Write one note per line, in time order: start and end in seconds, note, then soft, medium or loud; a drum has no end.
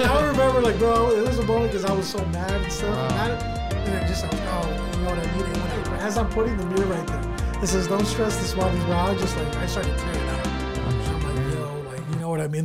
0.00 0.30 C2 medium
0.00 0.08 C4 loud
0.00 0.30 A4 loud
0.00 kick loud
0.00 closed hi-hat medium
0.19 0.27 C5 medium
0.19 closed hi-hat soft
0.34 0.60 C2 loud
0.34 0.42 G4 medium
0.34 0.63 G4 medium
0.34 snare medium
0.34 closed hi-hat medium
0.50 closed hi-hat soft
0.65 0.91 C2 loud
0.65 0.76 C4 medium
0.65 1.83 C5 loud
0.65 snare loud
0.65 closed hi-hat medium
0.80 0.88 C4 medium
0.80 closed hi-hat soft
0.96 1.09 C2 loud
0.96 1.03 E4 medium
0.96 closed hi-hat medium
1.11 closed hi-hat soft
1.26 1.39 C2 medium
1.26 1.31 C4 medium
1.26 kick loud
1.26 closed hi-hat medium
1.41 1.55 C2 loud
1.41 1.49 C5 medium
1.41 closed hi-hat soft
1.57 1.70 C2 loud
1.57 1.65 G4 medium
1.57 kick medium
1.72 closed hi-hat soft
1.87 2.00 E2 medium
1.87 1.99 C4 medium
1.87 snare loud
1.87 closed hi-hat medium
2.03 2.10 C4 medium
2.03 closed hi-hat soft
2.18 2.44 E2 loud
2.18 2.26 E4 medium
2.18 closed hi-hat medium
2.33 closed hi-hat soft
2.48 2.75 G1 loud
2.48 4.91 D3 medium
2.48 7.34 G3 medium
2.48 2.53 G3 loud
2.48 4.91 A#3 medium
2.48 9.79 F4 medium
2.48 3.12 A#4 loud
2.48 kick loud
2.48 closed hi-hat medium
2.64 2.72 G4 medium
2.64 closed hi-hat soft
2.79 2.92 G1 loud
2.79 2.87 D4 medium
2.79 closed hi-hat medium
2.94 closed hi-hat soft
3.10 3.36 G1 medium
3.10 3.21 G3 medium
3.10 3.71 F5 loud
3.10 snare loud
3.10 closed hi-hat medium
3.25 3.33 G3 medium
3.25 closed hi-hat soft
3.40 3.54 G1 medium
3.40 3.48 A#3 medium
3.40 closed hi-hat medium
3.56 kick medium
3.56 closed hi-hat soft
3.71 3.84 G2 loud
3.71 3.76 G3 loud
3.71 4.34 E5 loud
3.71 kick loud
3.71 closed hi-hat medium
3.86 3.99 E2 medium
3.86 3.94 G4 medium
3.86 closed hi-hat soft
4.02 4.28 E2 medium
4.02 4.09 D4 medium
4.02 kick loud
4.17 closed hi-hat soft
4.32 4.58 G1 loud
4.32 4.44 G3 medium
4.32 4.63 D5 loud
4.32 snare loud
4.32 closed hi-hat medium
4.47 4.55 G3 medium
4.47 closed hi-hat soft
4.63 4.89 G1 medium
4.63 4.71 A#3 medium
4.63 5.81 C5 medium
4.63 closed hi-hat medium
4.78 closed hi-hat soft
4.93 5.20 F1 medium
4.93 7.36 C3 medium
4.93 4.98 F3 loud
4.93 kick loud
4.93 closed hi-hat medium
5.09 5.17 F4 medium
5.09 closed hi-hat soft
5.24 5.50 F1 loud
5.24 5.32 C4 medium
5.24 snare medium
5.24 closed hi-hat medium
5.39 closed hi-hat soft
5.55 5.81 F1 loud
5.55 5.66 F3 medium
5.55 snare loud
5.55 closed hi-hat medium
5.70 5.78 F3 medium
5.70 closed hi-hat soft
5.85 5.98 F1 loud
5.85 5.93 A3 medium
5.85 closed hi-hat medium
6.01 closed hi-hat soft
6.16 6.29 F1 medium
6.16 6.21 F3 loud
6.16 kick loud
6.16 closed hi-hat medium
6.31 6.44 F1 loud
6.31 6.39 F4 medium
6.31 closed hi-hat soft
6.46 6.60 F1 loud
6.46 6.54 C4 medium
6.46 kick medium
6.62 closed hi-hat soft
6.77 6.90 A1 medium
6.77 6.89 F3 medium
6.77 snare loud
6.77 closed hi-hat medium
6.92 7.00 F3 medium
6.92 closed hi-hat soft
7.08 7.34 A1 loud
7.08 7.16 A3 medium
7.08 closed hi-hat medium
7.23 closed hi-hat soft
7.38 7.65 A#1 loud
7.38 9.81 D3 medium
7.38 11.63 A#3 medium
7.38 7.43 A#3 loud
7.38 kick loud
7.38 closed hi-hat medium
7.54 7.61 A#4 medium
7.54 closed hi-hat soft
7.69 7.82 A#1 medium
7.69 7.77 F4 medium
7.69 8.26 A4 loud
7.69 closed hi-hat medium
7.84 closed hi-hat soft
8.00 8.26 A#1 medium
8.00 8.11 A#3 medium
8.00 snare loud
8.00 closed hi-hat medium
8.15 8.23 A#3 medium
8.15 closed hi-hat soft
8.30 8.43 A#1 medium
8.30 8.38 D4 medium
8.30 8.62 A#4 loud
8.30 closed hi-hat medium
8.46 kick medium
8.46 closed hi-hat soft
8.61 8.74 A#2 loud
8.61 8.65 A#3 loud
8.61 8.93 C5 loud
8.61 kick loud
8.61 closed hi-hat medium
8.76 8.89 G2 medium
8.76 8.84 A#4 medium
8.76 closed hi-hat soft
8.91 9.18 G2 medium
8.91 8.99 F4 medium
8.91 9.21 A#4 loud
8.91 kick loud
9.07 closed hi-hat soft
9.22 9.48 A#1 loud
9.22 9.34 A#3 medium
9.22 9.85 A#4 loud
9.22 snare loud
9.22 closed hi-hat medium
9.38 9.45 A#3 medium
9.38 closed hi-hat soft
9.53 9.79 A#1 medium
9.53 9.60 D4 medium
9.53 closed hi-hat medium
9.68 closed hi-hat soft
9.83 10.09 C2 medium
9.83 11.65 C3 medium
9.83 11.65 G3 medium
9.83 9.88 C4 loud
9.83 11.65 E4 medium
9.83 10.46 C5 loud
9.83 kick loud
9.83 closed hi-hat loud
9.99 10.06 C5 medium
9.99 closed hi-hat soft
10.14 10.40 C2 loud
10.14 10.22 G4 medium
10.14 snare medium
10.14 closed hi-hat medium
10.29 closed hi-hat soft
10.45 10.71 C2 loud
10.45 10.56 C4 medium
10.45 11.63 G4 medium
10.45 snare loud
10.45 closed hi-hat loud
10.60 10.68 C4 medium
10.60 closed hi-hat soft
10.75 10.88 C2 loud
10.75 10.83 E4 medium
10.75 closed hi-hat medium
10.90 kick medium
10.90 closed hi-hat soft
11.06 11.19 C2 medium
11.06 11.10 C4 loud
11.06 kick loud
11.06 closed hi-hat medium
11.21 11.34 C2 loud
11.21 11.29 C5 medium
11.21 closed hi-hat soft
11.36 11.49 C2 loud
11.36 11.48 C4 medium
11.36 kick medium
11.36 closed hi-hat soft
11.52 closed hi-hat soft
11.98 high tom medium
12.13 mid tom medium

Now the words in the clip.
I remember, like, bro, it was a moment because I was so mad and stuff. Wow. Not, it just I was, oh, you know what I mean. And when I, as I'm putting the mirror right there, it says, "Don't stress the small things, bro." I was just like, I started tearing up. I'm And sure, I'm like, man. yo, like, you know what I mean?